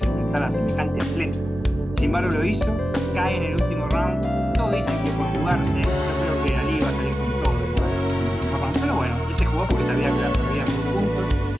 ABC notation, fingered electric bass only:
X:1
M:6/8
L:1/8
Q:3/8=62
K:Ddor
V:1 name="Fingered electric bass" clef=bass
A,,,2 ^F,,, F,,,2 F,,, | G,,,2 F,,, F,,,2 B,,, | C,,2 B,,, A,,,2 ^C,, | [K:D] z2 C,, C,,2 E,,, |
F,,,2 E,,, E,,,2 ^A,,, | B,,,2 A,,, A,,,2 G,,, |]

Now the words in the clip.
se enfrentara a semejante atleta. Sin embargo, lo hizo, cae en el último round. Todos dicen que por jugarse, yo creo que Ali iba a salir con todo igual en el último round. Pero bueno, ese jugó porque sabía que la perdía por puntos.